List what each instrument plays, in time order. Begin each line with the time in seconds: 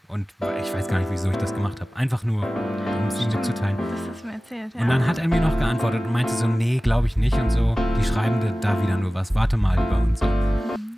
0.41 grand piano G3 B3 D4 E4
0.89 grand piano G3 B3 D4 E4
1.33 grand piano A2 G3 B3 C4 E4
2.42 grand piano A2 G3 B3 C4 E4
2.56 grand piano G2 A3 C4 D4 F4
2.86 grand piano G2 A3 C4 D4 F4
3.34 grand piano G2 A3 C4 D4 F4
3.78 grand piano F2 A3 C4 E4 G4
4.87 grand piano F2 A3 C4 E4 G4
5.31 sub bass D1, grand piano A3 C4 E4 F4
5.79 grand piano A3 C4 E4 F4
6.23 grand piano A3 C4 E4 F4
6.85 sub bass F1
7.15 sub bass G1
7.32 grand piano A3 C4 E4 F4
7.46 sub bass A1
7.76 sub bass D1, grand piano A3 C4 E4 F4
8.24 grand piano A3 C4 E4 F4
8.68 grand piano A3 C4 E4 F4
9.30 sub bass F1
9.60 sub bass G1
9.77 grand piano A3 C4 E4 F4
9.91 sub bass A1
10.21 sub bass G1, grand piano A3 C4 D4 F4
10.69 grand piano A3 C4 D4 F4